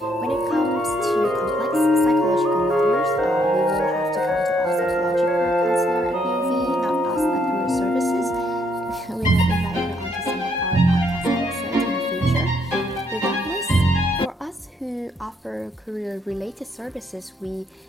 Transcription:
Already playing: bassoon A2, flute A5
0.02 cor anglais C5
0.26 bassoon A#2, cor anglais C#5, flute A#5
0.50 clarinet D#4, cor anglais F5
0.75 clarinet F4, flute C#6
1.00 clarinet G#4
1.24 bassoon C3, clarinet A#4, cor anglais D#5, flute C6
1.49 cor anglais C#5
1.72 bassoon C#3, clarinet D#4, cor anglais F5, flute A#5
2.21 clarinet F4, cor anglais C#5
2.46 cor anglais D#5
2.69 clarinet G#4, cor anglais F5, flute C#6
2.93 clarinet A#4
3.17 bassoon D#3, clarinet C5, cor anglais F#5, flute A#5
3.43 cor anglais G#5
3.67 clarinet A#4
3.80 clarinet C#5
3.91 clarinet D#5
4.15 clarinet C5, cor anglais F#5
4.28 clarinet C#5
4.65 bassoon F3, clarinet C5, cor anglais F5, flute A5
4.78 clarinet A#4
5.14 clarinet C5, cor anglais F5, flute A5
5.27 clarinet C#5
5.38 clarinet C5
5.62 clarinet A4
6.13 bassoon F#3, cor anglais D#5, flute A#5
6.38 clarinet C4, cor anglais D#5
6.64 bassoon F3, clarinet C#4, flute A#5
6.90 clarinet F4
7.15 bassoon F3, clarinet D#4, cor anglais F5, flute A5
7.29 clarinet C#4
7.41 clarinet C4
7.68 bassoon A#2, clarinet C4, cor anglais F5, flute A#5
8.22 clarinet A#3
9.25 double bass section F1, cello section F2, violin section C6
9.39 violin section A#5
9.50 violin section G#5
9.74 viola section G#3 C4, violin section F4 C5 G5
10.00 violin section F5
10.14 violin section G#5
10.25 viola section G#3 C4, violin section F4 C5 G#5
10.39 violin section G5
10.50 violin section G#5
10.75 double bass section F1, cello section F2, violin section A#5
10.88 violin section G5
11.00 violin section F5
11.24 viola section A#3 C#4, violin section F4 A#4
11.37 violin section D#5
11.48 violin section C#5
11.73 viola section A#3 C#4, violin section F4 A#4 F5
11.85 violin section C#5
12.22 double bass section E1, cello section E2, violin section C#6
12.35 violin section C6
12.46 violin section A#5
12.71 viola section G3 C4, violin section G4 C5 G#5
12.96 violin section G5
13.09 violin section A#5
13.20 viola section G3 C4, violin section G4 C5 A#5
13.33 violin section G#5
13.45 violin section A#5
13.69 double bass section F1, cello section F2, violin section C6
13.83 violin section A#5
13.95 violin section G#5
14.20 viola section G#3 C4, violin section F4 C5

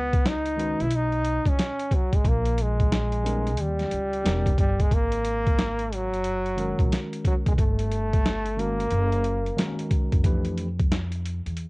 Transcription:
Already playing: upright bass C#2, trombone B3
0.13 kick, closed hi-hat
0.26 trombone D#4, snare, closed hi-hat
0.45 closed hi-hat
0.56 tine electric piano D#3 G#3 C#4 F#4 B4, closed hi-hat
0.80 upright bass B1, trombone E4, closed hi-hat
0.90 closed hi-hat
0.95 trombone D#4
1.12 closed hi-hat
1.25 closed hi-hat
1.45 upright bass C#2, trombone C#4, kick, closed hi-hat
1.59 snare, closed hi-hat
1.79 closed hi-hat
1.91 trombone F#3, kick, closed hi-hat
2.13 upright bass G#1, trombone G#3, kick, closed hi-hat
2.24 upright bass A#1, trombone A#3, kick, closed hi-hat
2.45 closed hi-hat
2.58 closed hi-hat
2.62 trombone G#3
2.80 kick, closed hi-hat
2.92 snare, closed hi-hat
3.12 closed hi-hat
3.23 tine electric piano G3 B3 C#4 D#4 A#4, closed hi-hat
3.47 closed hi-hat
3.57 upright bass D#2, closed hi-hat
3.61 trombone G3
3.79 snare, closed hi-hat
3.91 upright bass C#2, closed hi-hat
4.13 closed hi-hat
4.23 upright bass E1, tine electric piano G3 B3 C#4 D#4 A#4, snare, closed hi-hat
4.46 kick, closed hi-hat
4.58 upright bass G1, trombone G3, kick, closed hi-hat
4.80 trombone G#3, kick, closed hi-hat
4.91 upright bass G#1, trombone A#3, kick, closed hi-hat
5.12 closed hi-hat
5.25 closed hi-hat
5.47 kick, closed hi-hat
5.59 snare, closed hi-hat
5.79 closed hi-hat
5.93 trombone F#3, closed hi-hat
6.13 upright bass F#1, closed hi-hat
6.24 closed hi-hat
6.46 closed hi-hat
6.56 tine electric piano D#3 G#3 C#4 F#4 A#4, closed hi-hat
6.79 upright bass A#1, kick, closed hi-hat
6.92 snare, closed hi-hat
7.13 closed hi-hat
7.25 trombone F#3, kick, closed hi-hat
7.46 upright bass E1, trombone G#3, kick, closed hi-hat
7.58 upright bass G1, trombone A3, kick, closed hi-hat
7.79 closed hi-hat
7.91 closed hi-hat
8.13 kick, closed hi-hat
8.26 snare, closed hi-hat
8.45 closed hi-hat
8.56 tine electric piano D#3 G#3 C#4 F#4 A#4, trombone A#3, closed hi-hat
8.80 closed hi-hat
8.90 upright bass F#1, closed hi-hat
9.12 closed hi-hat
9.24 closed hi-hat
9.46 closed hi-hat
9.56 tine electric piano D#3 G#3 C#4 F#4 A#4, snare, closed hi-hat
9.79 closed hi-hat
9.91 kick, closed hi-hat
10.12 upright bass F#1, kick, closed hi-hat
10.23 upright bass F2, tine electric piano E3 A3 D4 G4 B4, kick, closed hi-hat
10.45 closed hi-hat
10.58 closed hi-hat
10.80 kick, closed hi-hat
10.92 snare, closed hi-hat
11.12 closed hi-hat
11.26 closed hi-hat
11.46 upright bass E2, closed hi-hat
11.57 closed hi-hat

